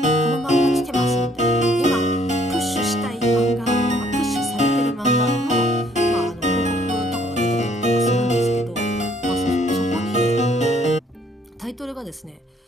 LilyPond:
<<
  \new Staff \with { instrumentName = "Harpsichord" } { \time 4/4 \key dis \phrygian \tempo 4 = 66 << { fis''2 dis''8 eis''16 fis''4~ fis''16 | gis''16 ais''16 gis''16 fis''16 eis''8 dis''8 fis''8 gis''8 ais''16 gis''16 fis''16 eis''16 | d''8 dis''8 eis''8 d''16 eis''16 fis''8 cis''8 dis''8 ais'8 | } \\ { dis'8 eis'8 fis'8 dis'16 eis'16 fis'8 cis'8 dis'8 ais8 | b8 cis'8 dis'8 b16 cis'16 dis'8 eis'8 dis'4 | r1 | } >> }
  \new Staff \with { instrumentName = "Harpsichord" } { \clef bass \time 4/4 \key dis \phrygian dis8 cis8 b,8 ais,8 fis,4 gis,8 ais,8 | gis,4 cis8 b,8 ais,8 gis,8 fis,4 | ais,16 gis,16 ais,16 b,16 ais,8 gis,8 fis,16 eis,16 fis,16 gis,16 ais,16 b,16 cis16 dis16 | }
>>